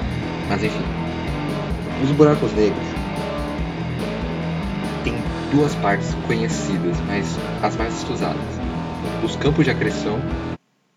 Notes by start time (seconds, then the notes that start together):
0.00 E1 E2 B2, kick, crash
0.11 tambourine
0.20 E1 E2 B2 E3, tambourine, crash
0.43 E1 E2 B2, tambourine, crash
0.63 A1 A2 E3 A3, snare, tambourine, crash
0.76 tambourine
0.83 E1 E2 B2 E3, kick, tambourine, crash
0.97 tambourine
1.07 tambourine, crash
1.26 G1 G2 D3 G3, kick, tambourine, crash
1.49 snare, tambourine, crash
1.70 E1 E2 B2, kick, tambourine, crash
1.82 tambourine
1.89 E1 E2 B2 E3, crash
2.03 tambourine
2.11 E1 E2 B2, tambourine, crash
2.31 A1 A2 E3 A3, snare, tambourine, crash
2.53 E1 E2 B2 E3, kick, tambourine, crash
2.67 tambourine
2.75 tambourine, crash
2.93 G1 G2 D3 G3, kick, tambourine
2.97 crash
3.13 D2 D3 A3 D4, tambourine
3.17 snare, crash
3.38 kick, tambourine, crash
3.48 tambourine
3.56 E1 E2 B2 E3, kick, tambourine, crash
3.69 tambourine
3.77 E1 E2 B2, crash
3.90 tambourine
3.98 A1 A2 E3 A3, snare, tambourine, crash
4.20 E1 E2 B2 E3, kick, tambourine, crash
4.32 tambourine
4.41 tambourine, crash
4.51 tambourine
4.61 G1 G2 D3 G3, kick, tambourine, crash
4.74 tambourine
4.82 D2 D3 A3 D4, snare, tambourine, crash
5.05 kick, tambourine, crash
5.17 tambourine
5.23 E1 E2 B2 E3, kick, crash
5.39 tambourine
5.57 snare, tambourine
5.66 A1 A2 E3 A3 D5, snare, open hi-hat, tambourine
5.87 E1 E2 B2 B4, tambourine
5.99 snare
6.08 E1 E2 B2 E3 G4, kick, open hi-hat, tambourine
6.30 B4, tambourine
6.50 D2 D3 A3 D4 G4, snare, open hi-hat, tambourine
6.71 E1 E2 B2 E4, tambourine
6.92 E1 E2 B2 E3 D4, kick, open hi-hat
7.06 tambourine
7.15 E4
7.26 tambourine
7.34 A1 A2 E3 A3 D4, snare, open hi-hat, tambourine
7.48 tambourine
7.57 E1 E2 B2 E4, tambourine
7.68 snare
7.78 E1 E2 B2 E3, kick, open hi-hat, tambourine
7.99 tambourine
8.19 D2 D3 A3 D4, snare, open hi-hat, tambourine
8.41 E1 E2 B2, tambourine
8.59 E1 E2 B2 E3
8.63 kick, open hi-hat
8.74 tambourine
8.95 tambourine
9.01 A1 A2 E3 A3, snare, open hi-hat, tambourine
9.06 D5
9.16 tambourine
9.24 E1 E2 B2 B4, tambourine
9.36 snare
9.44 E1 E2 B2 E3, kick, open hi-hat, tambourine
9.48 G4
9.66 B4, tambourine
9.86 D2 D3 A3 D4, snare, open hi-hat, tambourine
9.90 G4
10.08 E1 E2 B2 E4
10.29 E1 E2 B2 E3 D4, kick, open hi-hat, tambourine
10.53 E4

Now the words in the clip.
Mas enfim. Os buracos negros têm duas partes conhecidas, mas as mais estudadas os campos de acreção